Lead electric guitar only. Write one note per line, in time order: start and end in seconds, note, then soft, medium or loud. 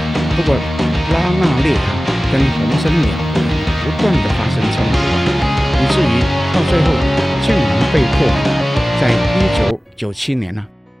4.94 5.39 F4 loud
4.94 5.43 F5 loud
5.42 5.72 G#4 medium
5.42 5.73 G#5 loud
5.74 5.89 F4 medium
5.74 5.89 F5 loud
5.89 6.04 D#4 medium
5.89 6.05 D#5 medium
6.05 6.50 C#4 medium
6.05 6.50 C#5 medium
6.69 6.99 C4 medium
6.69 6.99 C5 loud
7.02 7.31 C#4 medium
7.02 7.31 C#5 medium
7.49 7.93 C#4 medium
7.49 7.98 C#5 loud
7.97 8.12 F4 medium
7.97 8.11 F5 loud
8.12 8.35 F4 medium
8.12 8.35 F5 loud
8.36 8.59 D#4 medium
8.36 8.61 D#5 medium
8.60 8.75 C#4 medium
8.60 8.75 C#5 medium
8.76 9.68 D4 medium
8.76 9.67 D5 medium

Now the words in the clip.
不过拉纳列哈、啊。跟洪森两个人呢、啊，不断的发生冲突啊，以至于到最后竟然被迫啊，在一九九七年呢、啊，